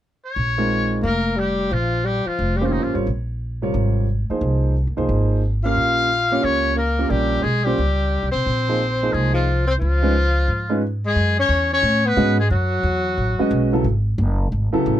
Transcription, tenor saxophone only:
1.03 A#3
1.36 G3
1.72 F3
2.05 G3
2.26 F3
2.56 G3
2.64 F3
2.69 D#3
2.81 F3
5.63 F4
6.43 C#4
6.76 A#3
7.09 G3
7.42 G#3
7.64 G3
8.31 C4
9.13 G#3
9.33 F3
9.67 C4
9.79 F3
11.05 G#3
11.39 C#4
11.73 C#4
12.05 B3
12.40 G#3
12.51 F#3

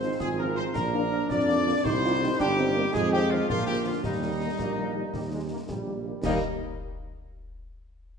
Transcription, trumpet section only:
Already playing: C5
0.20 G#4
0.38 A#4
0.56 C5
0.74 A#4
1.29 D5
1.84 C5
2.39 G4
2.94 G#4
3.12 G4
3.31 F4
3.49 F4
3.66 G4
3.84 F4
4.04 D#4
6.23 D#4

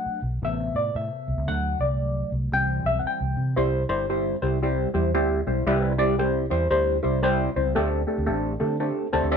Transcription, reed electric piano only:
Already playing: F#3 A3 D4 F#5
0.42 C3 A3 B3 E5
0.76 D5
0.96 E5
1.47 D3 F#3 A3 F#5
1.81 D5
2.52 E3 G3 C4 G5
2.86 E5
2.99 F#5
3.07 G5
3.56 G3 C4 E4 G4 C5
3.89 G3 C4 E4 G4 C5
4.10 G3 C4 E4 G4 C5
4.42 G3 C4 E4 G4 C5
4.62 G3 C4 E4 G4 C5
4.94 G3 C4 E4 G4 C5
5.14 G3 C4 E4 G4 C5
5.47 G3 C4 E4 G4 C5
5.67 G3 C4 E4 G4 B4
5.98 G3 C4 E4 G4 D5
6.19 G3 C4 E4 G4 C5
6.50 G3 C4 E4 G4 C5
6.71 G3 C4 E4 G4 C5
7.02 G3 C4 E4 G4 C5
7.23 G3 C4 E4 G4 C5
7.56 G3 C4 E4 G4 C5
7.75 A3 C4 D4 G4 A4
8.07 A3 C4 D4 G4 A4
8.26 A3 C4 D4 G4 A4
8.60 A3 C4 D4 G4 A4
8.80 A3 C4 D4 G4 A4
9.13 A3 C4 D4 G4 A4
9.31 A3 C4 D4 G4 A4

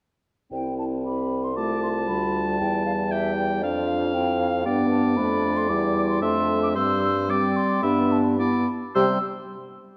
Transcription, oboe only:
1.57 A5
3.12 G5
3.63 F5
4.65 D5
6.22 E5
6.75 C5
7.29 D5
7.82 E5
8.39 D5
8.95 C5

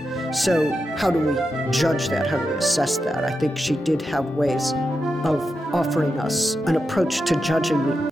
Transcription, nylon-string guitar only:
Already playing: C3 E3 A3 C4
0.15 E3 A3 C4
0.43 A#2 F3 A3 D4
0.69 F3 A3 D4
0.97 F2
1.11 F3 A3 D4
1.23 F3 A3 D4
1.51 C3 A#3 E4 G4
1.66 A#3 E4 G4
1.90 A#3 E4 G4
2.05 G2
2.32 A#3 E4 G4
2.59 F3 A3 D4 G4
2.85 A3 D4 G4
3.13 C3
3.39 A3 D4 G4
3.67 F3 A3 D4 G4
3.94 A3 D4 G4
4.06 A3 D4 G4
4.21 C3
4.47 A3 D4 G4
4.75 D3 A3 C4 F4
5.14 A3 C4 F4
5.29 A2
5.55 A3 C4 F4
5.83 D3
5.97 A3 C4 F4
6.22 A3 C4 F4
6.36 A2
6.63 A3 C4 F4
6.91 A2 G3 C4 E4
7.30 G3 C4
7.45 E3
7.71 G3 C4 E4
7.99 A2

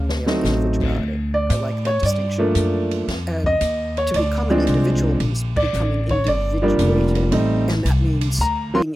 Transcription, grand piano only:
0.26 F#3 A3 C4 D#4
1.34 D5
1.87 C#5
2.05 D5
2.38 F3 A3 A#3 D4
3.46 D#5
3.98 C#5
4.16 D5
4.50 F3 G#3 C4 D4
5.57 D5
6.11 C#5
6.28 D5
6.62 F3 G3 A#3 D4
7.31 G3 A3 C4 D#4
8.41 A#5
8.74 F#3 A#3 C4 F4 C6

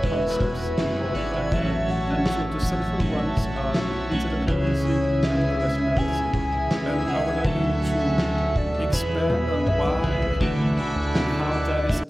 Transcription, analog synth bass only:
Already playing: E1
0.41 E1
0.77 F#1
1.15 G#1
1.52 A1
3.37 A1
3.74 B1
4.12 B1
4.49 C#2
6.34 C#2
6.70 D2
7.07 C#2
7.44 D2
8.93 E2
9.29 E2
9.66 B1
10.03 C#2
10.41 D2
10.96 D2
11.14 D2

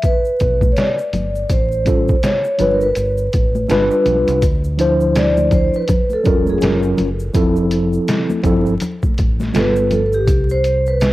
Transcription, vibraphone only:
0.05 B4
0.72 C#5
0.78 D5
1.51 C5
2.24 C#5
2.74 A#4
2.83 B4
5.17 D5
5.54 C5
5.76 B4
6.13 A4
6.50 G#4
9.57 B4
9.93 A4
10.14 G4
10.51 C5
10.88 B4

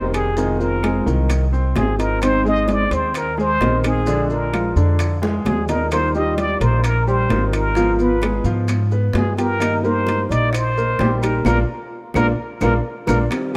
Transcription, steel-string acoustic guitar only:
Already playing: D#3 G3 C4 G4
0.14 G3 C4 G4
0.36 C3 D#3 G#3 C4 F4
0.60 D#3 G#3 C4 F4
0.83 D#3 G#3 C4 F4
1.30 muted steel-string acoustic guitar stroke
1.76 D#3 G#3 C4 F4
1.99 D#3 G#3 C4 F4
2.22 D#3 G#3 C4 D#4 G#4
2.45 G#3 C4 D#4 G#4
2.68 G#3 C4 D#4 G#4
3.15 muted steel-string acoustic guitar stroke
3.60 G#3 C4 D#4 G#4
3.84 G#3 C4 D#4 G#4
4.07 F3 G#3 D4 F4
4.30 G#3 D4 F4
4.53 F3 G#3 D4 F4
4.99 muted steel-string acoustic guitar stroke
5.45 F3 G#3 D4 F4
5.69 G#3 D4 F4
5.92 D#3 G3 D#4 F4
6.15 G3 D#4 F4
6.37 D#3 G3 D#4 F4
6.84 muted steel-string acoustic guitar stroke
7.29 D#3 G3 D#4 F4
7.53 G3 D#4 F4
7.76 G#3 B3 F4
7.99 B3 F4
8.23 G#3 B3 F4
8.69 muted steel-string acoustic guitar stroke
9.14 G#3 B3 F4
9.38 B3 F4
9.59 D#3 G3 A#3 D#4 G4
9.84 G3 A#3 D#4 G4
10.06 G3 A#3 D#4 G4
10.53 muted steel-string acoustic guitar stroke
10.99 G3 A#3 D#4 G4
11.23 G3 A#3 D#4 G4
11.46 G#3 A#3 D4
12.15 G#3 A#3 D4
12.61 G#3 A#3 D4
13.07 G#3 A#3 D4
13.30 D#3 G3 C4 G4

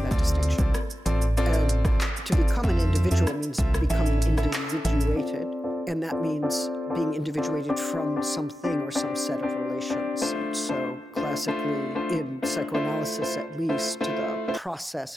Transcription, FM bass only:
0.11 D2
0.59 C2
1.06 A1
2.64 F2
3.11 F2
3.58 C2
3.90 A1
4.85 A1

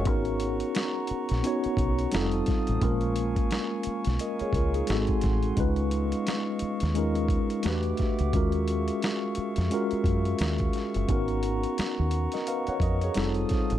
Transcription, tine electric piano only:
Already playing: G#4 C#5
0.04 B3 C#4 D#4 F#4
0.09 A#4
1.43 B3 C#4 D#4 F#4 C#5
2.12 G3 C4 D#4 F4
2.16 A4
2.81 G#3 A#3 C#4 F4 A#4
4.21 A#4 D#5
4.41 G#4 C#5
4.55 F4 A#4
4.75 D#4 G#4
4.87 G#3 B3 D#4 F#4 A4
4.95 C4
5.56 G#3 C#4 D#4 F4 B4
6.94 G#3 C#4 D#4 F4 A#4
7.63 A3 D4 F#4 G4 B4
8.32 G#3 C#4 F4 F#4 A#4
9.70 G#3 C#4 F4 F#4 A#4
11.08 B3 C#4 D#4 F#4
11.12 A#4
12.34 A#4 D#5
12.48 B4 F5
12.68 C#5 F#5
12.82 A#4 D#5
13.03 G#4 C#5
13.15 G3 C4 D#4 F4 A4

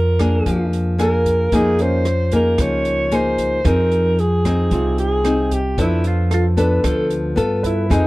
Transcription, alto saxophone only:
Already playing: A#4
1.02 A#4
1.55 G#4
1.82 C5
2.35 A#4
2.61 C#5
3.15 C5
3.67 A#4
4.19 G#4
5.00 G#4
5.54 G4
5.81 E4
6.07 F4
6.34 F4
6.59 B4
6.85 A4
7.66 E4
7.93 D#4

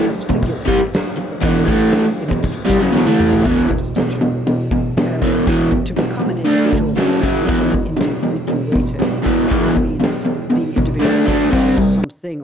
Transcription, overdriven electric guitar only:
0.03 muted overdriven electric guitar stroke
0.29 E2 B2
0.65 C3 G3
0.79 muted overdriven electric guitar stroke
1.17 muted overdriven electric guitar stroke
1.41 E2 B2 E3
1.66 A2 E3 A3
2.05 muted overdriven electric guitar stroke
2.29 E2 B2
2.65 C3 G3
2.79 F#2 C#3
2.92 E2 B2
3.06 A2 E3 A3
3.44 E2 B2 E3
3.69 E2 B2
3.96 E2 B2
4.21 E2 B2
4.47 E2 B2
4.72 E2 B2
4.97 E2 B2
5.22 E2 B2 E3
5.47 E2 B2 E3
5.71 E2 B2
5.96 E2 B2
6.20 E2 B2
6.45 D3 A3 D4
6.71 D3 A3
6.96 F#2 C#3 F#3
7.21 F#2 C#3 F#3
7.46 E2 B2 E3
7.72 E2 B2
7.97 E2 B2
8.23 E2 B2
8.48 E2 B2
8.72 E2 B2
8.99 E2 B2
9.22 E2 B2 E3
9.47 E2 B2 E3
9.75 E2 B2
10.00 E2 B2
10.25 E2 B2
10.50 E2 B2
10.76 E2 B2
11.00 D3 A3 D4
11.26 D3 A3 D4
11.51 C3 G3 C4
11.77 C3 G3

